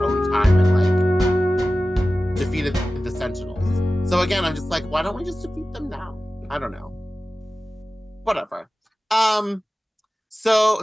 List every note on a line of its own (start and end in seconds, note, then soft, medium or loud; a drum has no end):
0.00 0.40 C#2 medium
0.00 0.44 F#2 medium
0.00 0.44 F#3 soft
0.00 0.46 A#3 soft
0.00 0.41 G#4 medium
0.08 0.45 C#4 soft
0.08 snare soft
0.44 1.54 F#2 medium
0.44 1.96 F#2 medium
0.44 1.19 F#3 soft
0.44 2.34 A#3 soft
0.44 3.13 D#4 soft
0.44 2.71 F#4 medium
0.44 kick medium
0.44 snare soft
0.64 snare soft
0.82 snare soft
1.20 2.73 F#3 soft
1.20 kick medium
1.20 snare medium
1.57 1.94 A#1 medium
1.57 snare soft
1.96 3.51 A#1 medium
1.96 3.54 F#2 soft
1.96 kick medium
1.96 snare soft
2.35 3.51 A#3 soft
2.35 snare soft
2.55 snare soft
2.74 3.50 F#3 soft
2.74 kick medium
2.74 snare medium
3.14 3.50 D#4 soft
3.14 snare soft
3.55 8.28 F#1 medium
3.55 8.32 F#2 soft
3.60 8.34 F#3 soft
3.65 8.37 A#3 soft
3.70 4.77 C#4 soft
3.75 4.84 A#4 soft
4.78 8.32 C#5 medium
4.84 8.35 F#5 medium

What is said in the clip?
own time and like defeated the sentinels. So again i'm just like why don't we just defeat them now? I don't know. Whatever. Um so